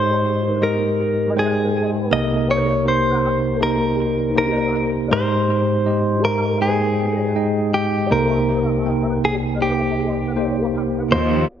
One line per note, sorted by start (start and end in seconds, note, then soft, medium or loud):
0.00 2.07 G#2 medium
0.00 0.61 G#3 medium
0.00 0.61 D#4 medium
0.00 0.61 G4 medium
0.00 0.58 C5 medium
0.00 0.64 C5 medium
0.00 0.62 D#5 medium
0.61 1.32 G#3 medium
0.61 1.33 D#4 soft
0.61 1.33 G4 medium
0.61 1.39 A#4 medium
0.61 1.33 D#5 medium
1.36 2.07 G#3 medium
1.36 2.07 D#4 medium
1.36 1.90 G#4 medium
1.36 2.08 C5 medium
1.36 2.08 G5 medium
2.11 5.07 C2 medium
2.11 5.07 C3 medium
2.11 2.82 A#3 medium
2.11 2.82 D#4 medium
2.11 2.83 G4 medium
2.11 2.83 A#4 medium
2.11 2.47 D#5 medium
2.51 2.85 C#5 medium
2.85 3.57 A#3 medium
2.85 3.57 D#4 medium
2.85 3.57 G4 soft
2.85 3.57 C5 medium
2.85 3.62 C5 medium
3.60 4.32 A#3 medium
3.60 4.32 D#4 medium
3.60 4.32 G4 medium
3.60 4.37 A#4 medium
3.60 4.32 D#5 medium
4.35 5.07 A#3 medium
4.35 5.07 D#4 medium
4.35 5.07 G4 medium
4.35 4.90 A#4 medium
4.35 5.08 C5 medium
5.11 8.07 G#2 medium
5.11 5.82 G#3 medium
5.11 5.82 D#4 medium
5.11 5.82 G4 medium
5.11 5.83 C5 medium
5.11 6.24 C5 medium
5.86 6.57 G#3 medium
5.86 6.57 D#4 soft
5.86 6.57 G4 medium
5.86 6.58 D#5 medium
6.25 6.61 A#4 medium
6.61 7.32 G#3 medium
6.61 7.32 D#4 soft
6.61 7.70 G#4 medium
6.61 7.33 C5 medium
6.61 7.33 G5 medium
7.35 8.07 G#3 medium
7.35 8.07 D#4 medium
7.35 8.08 D#5 medium
7.35 8.07 G5 medium
7.74 8.12 G4 medium
8.10 11.07 C2 medium
8.10 11.07 C3 medium
8.10 8.82 A#3 medium
8.10 8.82 D#4 medium
8.10 8.82 G4 medium
8.10 9.20 A#4 medium
8.10 8.82 C5 medium
8.85 9.57 A#3 medium
8.85 9.57 D#4 medium
8.85 9.57 A#4 medium
8.85 9.57 G5 medium
9.25 9.35 G#4 medium
9.61 10.32 A#3 medium
9.61 10.32 D#4 medium
9.61 10.32 G4 medium
9.61 10.70 G4 medium
9.61 10.33 C5 medium
10.36 11.07 A#3 medium
10.36 11.07 D#4 medium
10.36 11.07 G4 medium
10.36 11.08 C5 medium
11.11 11.49 D#2 medium
11.11 11.49 D#3 medium
11.11 11.49 F3 medium
11.11 11.49 A#3 medium
11.11 11.49 D#4 medium
11.11 11.49 F4 medium
11.11 11.49 C5 medium
11.11 11.49 D#5 medium